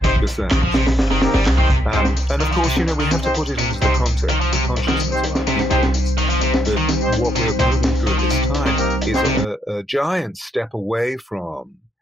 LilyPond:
<<
  \new Staff \with { instrumentName = "Horn section" } { \time 4/4 \key c \minor \tempo 4 = 127 << { <c' ees' g' c''>16 r2 r16 <c' ees' g' bes'>16 r8 <c' ees' g' c''>16 r8 | <c' ees' g' c''>16 r2 r8 <c' ees' g' c''>16 r4 | <c' ees' g' c''>16 r2 r8 <c' ees' g' c''>16 r4 | <c' ees' g' c''>16 r2 r8 <c' ees' g' c''>16 r4 |
<c' ees' g' c''>16 r2 r16 <c' ees' g' bes'>16 r8 <c' ees' g' c''>16 r8 | } \\ { r2 r8 bes8 r4 | r1 | r1 | r1 |
r2 r8 bes8 r4 | } >> }
  \new Staff \with { instrumentName = "Ambient pad" } { \time 4/4 \key c \minor r1 | <g c' ees' c''>1~ | <g c' ees' c''>1~ | <g c' ees' c''>1~ |
<g c' ees' c''>1 | }
  \new Staff \with { instrumentName = "Distorted electric guitar" } { \clef bass \time 4/4 \key c \minor c16 r8. ees16 f16 c16 r8 ees16 r16 g16 r16 ees16 c16 r16 | c16 r8. ees16 f16 c16 r8 ees16 r4 c16 r16 | c16 r8. ees16 f16 c16 r8 ees16 r4 c16 r16 | c16 r8. ees16 f16 c16 r8 ees16 r4 c16 r16 |
c16 r8. ees16 f16 c16 r8 ees16 r4 c16 r16 | }
  \new Staff \with { instrumentName = "808-style bass" } { \clef bass \time 4/4 \key c \minor g,,16 r8 bes,,16 bes,,4 g,,8 r16 g,,16 c,8. r16 | c,1 | c,1 | c,1 |
c,1 | }
  \new DrumStaff \with { instrumentName = "Drums" } \drummode { \time 4/4 <hh bd>16 bd16 hh8 <hc hh sn>16 bd16 <hho sn>16 <hho sn>16 <hho sn>16 sn16 <hho sn>16 <hho sn>16 <hc hho sn>16 bd16 <hh bd>8 | <hh tamb>16 <sn tamb>16 <hh tamb>16 tamb16 <hho tamb>16 tamb16 <hh tamb>16 <sn tamb>16 <hh tamb>16 tamb16 <hh sn tamb>16 tamb16 <hh tamb>16 tamb16 <hh tamb>16 tamb16 | <hh tamb>16 tamb16 <hh tamb>16 tamb16 <hh tamb>16 tamb16 <hh tamb>16 tamb16 <hh tamb>16 <sn tamb>16 <hh tamb>16 tamb16 <hh tamb>16 <sn tamb>16 <hh sn tamb>16 <sn tamb>16 | <hh tamb>16 <sn tamb>16 <hh tamb>16 tamb16 <hho tamb>16 tamb16 <hh tamb>16 <sn tamb>16 <hh tamb>16 tamb16 <hh sn tamb>16 tamb16 <hh tamb>16 tamb16 <hh tamb>16 tamb16 |
<hh tamb>16 tamb16 <hho sn tamb>16 tamb16 <hh tamb>16 tamb16 <hh tamb>16 tamb16 <hh tamb>16 <sn tamb>16 <hh tamb>16 tamb16 <hh tamb>16 <sn tamb>16 <hh sn tamb>16 <sn tamb>16 | }
>>